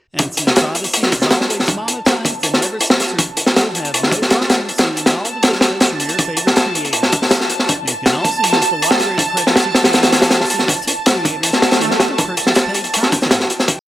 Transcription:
0.18 A5, kick, closed hi-hat
0.37 closed hi-hat
0.47 snare
0.56 snare, closed hi-hat
0.75 closed hi-hat
0.84 closed hi-hat
0.93 closed hi-hat
1.03 snare
1.12 kick, closed hi-hat
1.22 snare
1.30 snare, closed hi-hat
1.41 snare
1.50 closed hi-hat
1.60 snare
1.68 kick, closed hi-hat
1.88 closed hi-hat
2.06 snare, closed hi-hat
2.25 kick, closed hi-hat
2.43 closed hi-hat
2.54 snare
2.62 closed hi-hat
2.80 closed hi-hat
2.90 snare
3.00 snare, closed hi-hat
3.19 kick, closed hi-hat
3.37 closed hi-hat
3.46 snare
3.56 snare, closed hi-hat
3.75 closed hi-hat
3.85 closed hi-hat
3.94 closed hi-hat
4.03 snare
4.12 kick, closed hi-hat
4.22 snare
4.30 snare, closed hi-hat
4.41 snare
4.50 snare, closed hi-hat
4.69 closed hi-hat
4.78 snare, closed hi-hat
4.97 closed hi-hat
5.06 snare, closed hi-hat
5.25 closed hi-hat
5.43 snare, closed hi-hat
5.53 snare
5.61 snare, closed hi-hat
5.80 snare, closed hi-hat
6.00 closed hi-hat
6.09 closed hi-hat
6.19 kick, closed hi-hat
6.37 closed hi-hat
6.47 snare
6.56 snare, closed hi-hat
6.75 closed hi-hat
6.85 closed hi-hat
6.93 closed hi-hat
7.03 snare
7.12 kick, closed hi-hat
7.22 snare
7.31 snare, closed hi-hat
7.41 snare
7.50 closed hi-hat
7.59 snare
7.69 kick, closed hi-hat
7.87 closed hi-hat
8.06 snare, closed hi-hat
8.24 kick, closed hi-hat
8.44 closed hi-hat
8.53 snare
8.62 closed hi-hat
8.82 closed hi-hat
8.91 snare
9.00 snare, closed hi-hat
9.18 kick, closed hi-hat
9.37 closed hi-hat
9.47 snare
9.56 snare, closed hi-hat
9.74 snare, closed hi-hat
9.84 snare, closed hi-hat
9.93 snare, closed hi-hat
10.03 snare, closed hi-hat
10.12 snare, closed hi-hat
10.22 snare, closed hi-hat
10.30 snare, closed hi-hat
10.41 snare
10.50 closed hi-hat
10.59 snare
10.68 kick, closed hi-hat
10.87 closed hi-hat
11.06 snare, closed hi-hat
11.25 kick, closed hi-hat
11.43 closed hi-hat, swell
11.53 snare
11.62 snare, closed hi-hat
11.71 snare, closed hi-hat
11.81 closed hi-hat
11.91 snare
12.00 snare, closed hi-hat
12.18 G5, kick, closed hi-hat
12.37 closed hi-hat
12.47 snare
12.55 snare, closed hi-hat
12.74 closed hi-hat
12.84 closed hi-hat
12.94 closed hi-hat
13.03 snare
13.12 kick, closed hi-hat
13.22 snare
13.31 snare, closed hi-hat
13.40 snare
13.50 closed hi-hat
13.59 snare
13.68 kick, closed hi-hat

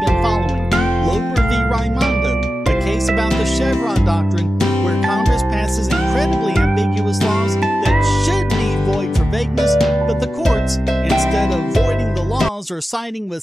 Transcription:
Already playing: A5
0.06 F1 F2 F4 G4 A4 C5, kick, closed hi-hat
0.33 A4
0.49 closed hi-hat
0.72 F3 A3 C4 F4 G5, snare, closed hi-hat
1.13 C4 F4, closed hi-hat
1.36 C2 A2 F5, kick, closed hi-hat
1.78 closed hi-hat
2.01 B2 D5, snare, closed hi-hat
2.43 closed hi-hat
2.66 C2 C3 E4 F4 G4 C5, kick, closed hi-hat
2.86 E4
3.08 E5, closed hi-hat
3.30 E3 G3 C4 E4, snare, closed hi-hat
3.72 C4 E4, closed hi-hat
3.96 G2, kick, closed hi-hat
4.38 closed hi-hat
4.60 E3 G3 C4 E4, snare, closed hi-hat
5.03 A5, closed hi-hat
5.26 C2 C3 E4 G4 C5, kick, closed hi-hat
5.68 closed hi-hat
5.90 E3 G3 C4 E4 G5, snare, closed hi-hat
6.33 closed hi-hat
6.56 G2 G5, kick, closed hi-hat
6.97 closed hi-hat
7.20 E3 G3 C4 E4, snare, closed hi-hat
7.34 F5
7.62 C4 E4 A5, closed hi-hat
7.84 G1 G2 D4 E4 G4 B4 B5, kick, closed hi-hat
7.88 C5
8.08 D4 B4
8.28 closed hi-hat
8.50 D3 G3 B3 G4, snare, closed hi-hat
8.93 closed hi-hat
9.15 D2 A2, kick, closed hi-hat
9.57 B4 D5 E5, closed hi-hat
9.69 F5
9.81 B2 G5, snare, closed hi-hat
10.01 A5
10.22 closed hi-hat
10.45 C2 C3 C5 E5, kick, closed hi-hat
10.87 C5 E5, closed hi-hat
11.09 E3 G3 C4 D4 E4 G4 C5 E5 G5, snare, closed hi-hat
11.35 E4
11.52 closed hi-hat
11.75 G1 G2 C5 E5, kick, closed hi-hat
12.17 closed hi-hat
12.39 E3 G3 C4 E4 C5 E5, snare, closed hi-hat

